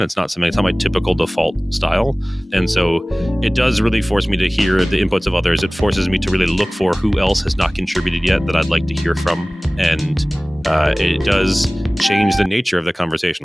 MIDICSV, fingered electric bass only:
0, 0, Header, 1, 3, 480
1, 0, Start_track
1, 0, Tempo, 674157
1, 378, Time_signature, 4, 2, 24, 8
1, 8869, End_track
2, 0, Start_track
2, 0, Title_t, "Fingered electric bass"
2, 0, Program_c, 0, 33
2, 381, Note_on_c, 0, 33, 75
2, 831, Note_off_c, 0, 33, 0
2, 1102, Note_on_c, 0, 31, 68
2, 1696, Note_off_c, 0, 31, 0
2, 1821, Note_on_c, 0, 33, 65
2, 2036, Note_off_c, 0, 33, 0
2, 2207, Note_on_c, 0, 29, 67
2, 2291, Note_off_c, 0, 29, 0
2, 2302, Note_on_c, 0, 34, 74
2, 3023, Note_off_c, 0, 34, 0
2, 3023, Note_on_c, 0, 33, 80
2, 3616, Note_off_c, 0, 33, 0
2, 3745, Note_on_c, 0, 34, 79
2, 3958, Note_off_c, 0, 34, 0
2, 4128, Note_on_c, 0, 36, 85
2, 4212, Note_off_c, 0, 36, 0
2, 4221, Note_on_c, 0, 29, 99
2, 4671, Note_off_c, 0, 29, 0
2, 4942, Note_on_c, 0, 28, 72
2, 5536, Note_off_c, 0, 28, 0
2, 5664, Note_on_c, 0, 29, 70
2, 5878, Note_off_c, 0, 29, 0
2, 5905, Note_on_c, 0, 38, 78
2, 6593, Note_off_c, 0, 38, 0
2, 6871, Note_on_c, 0, 38, 76
2, 7082, Note_off_c, 0, 38, 0
2, 7106, Note_on_c, 0, 50, 83
2, 7346, Note_on_c, 0, 38, 70
2, 7357, Note_off_c, 0, 50, 0
2, 7559, Note_off_c, 0, 38, 0
2, 7585, Note_on_c, 0, 40, 80
2, 7712, Note_off_c, 0, 40, 0
2, 7825, Note_on_c, 0, 38, 71
2, 7952, Note_off_c, 0, 38, 0
2, 7969, Note_on_c, 0, 36, 70
2, 8052, Note_off_c, 0, 36, 0
2, 8061, Note_on_c, 0, 33, 83
2, 8511, Note_off_c, 0, 33, 0
2, 8784, Note_on_c, 0, 31, 84
2, 8869, Note_off_c, 0, 31, 0
2, 8869, End_track
3, 0, Start_track
3, 0, Title_t, "Muted fingered electric bass strokes"
3, 1006, Note_on_c, 9, 29, 39
3, 1077, Note_off_c, 9, 29, 0
3, 4848, Note_on_c, 9, 29, 39
3, 4919, Note_off_c, 9, 29, 0
3, 6770, Note_on_c, 9, 29, 41
3, 6841, Note_off_c, 9, 29, 0
3, 8690, Note_on_c, 9, 29, 40
3, 8761, Note_off_c, 9, 29, 0
3, 8869, End_track
0, 0, End_of_file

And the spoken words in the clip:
It's not something. It's not my typical default style, and so it does really force me to hear the inputs of others. It forces me to really look for who else has not contributed yet that I'd like to hear from, and uh, it does change the nature of the conversation.